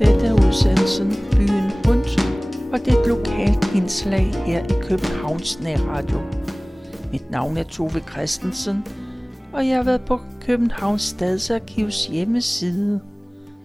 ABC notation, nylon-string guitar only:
X:1
M:4/4
L:1/16
Q:"Swing 16ths" 1/4=84
K:Fphr
V:1 name="Nylon-string guitar"
^A2 _A2 ^A2 _A2 A2 ^A6 | B2 A2 F2 A2 F2 B3 z3 | z16 | z16 |]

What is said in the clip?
Dette er udsendelsen Byen Rundt, og det er et lokalt indslag her i Københavns Nærradio. Mit navn er Tove Christensen, og jeg har været på Københavns Stadsarkivs hjemmeside.